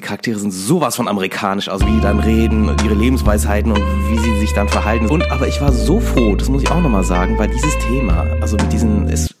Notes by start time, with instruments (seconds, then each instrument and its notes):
1.80 808-style bass D2, tine electric piano D3 A3 C4 F4, clean electric guitar F4, kick, closed hi-hat
1.84 tine electric piano E5
2.77 clap, closed hi-hat
3.26 808-style bass D2, kick
3.74 clean electric guitar C5, closed hi-hat
4.17 clean electric guitar A#4
4.24 clean electric guitar B4
4.71 clean electric guitar C5, clap, closed hi-hat
5.20 clean electric guitar D5, closed hi-hat
5.32 closed hi-hat
5.44 closed hi-hat
5.56 closed hi-hat
5.67 808-style bass A1, tine electric piano A2 A3 C4 G4, kick, closed hi-hat
5.71 tine electric piano A4
6.17 clean electric guitar C5
6.65 clean electric guitar B4, clap, closed hi-hat
7.15 clean electric guitar A4
7.62 clean electric guitar C5, closed hi-hat
8.10 808-style bass D#2, kick
8.58 tine electric piano D#3 A#3 C#4 F#4 F5, clap, closed hi-hat
9.07 closed hi-hat
9.19 closed hi-hat